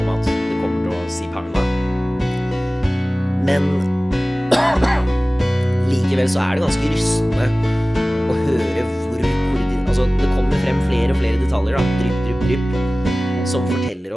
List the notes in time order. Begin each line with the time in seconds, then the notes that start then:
Already playing: A1 A3 C#4 E4 A4
0.26 E2 A2 E3 A3 C#4 E4 A4
0.90 A3 C#4 E4 A4
1.54 B1 B2 F#3 C#4 F#4 B4
2.20 B1 F#3 C#4 F#4 B4
2.51 C#4 F#4 B4
2.83 F#2 B2 F#3 C#4 F#4 B4
3.47 F#3 C#4 F#4 B4
4.11 B1 B2 F#3 C#4 F#4 B4
4.75 B1 F#3 C#4 F#4 B4
5.07 C#4 F#4 B4
5.39 F#2 B2 F#3 C#4 F#4 B4
6.03 F#3 C#4 F#4 B4
6.67 A1 A2 E3 A3 C#4 E4 A4
7.31 A1 A3 C#4 E4 A4
7.63 A3 C#4 E4 A4
7.94 E2 A2 E3 A3 C#4 E4 A4
8.58 A3 C#4 E4 A4
9.22 F#1 F#2 C#3 F#3 C#4 F#4 A#4
9.55 F#3 C#4 F#4 A#4
9.87 F#1 F#3 C#4 F#4 A#4
10.19 F#3 C#4 F#4 A#4
10.50 C#2 F#2 C#3 F#3 C#4 F#4 A#4
11.14 F#3 C#4 F#4 A#4
11.77 B1 B2 F#3 C#4 F#4 B4
12.09 C#4 F#4 B4
12.41 B1 F#3 C#4 F#4 B4
12.73 C#4 F#4 B4
13.05 F#2 B2 F#3 B3 C#4 F#4 B4
13.37 F#3
13.69 F#3 B3 C#4 F#4 B4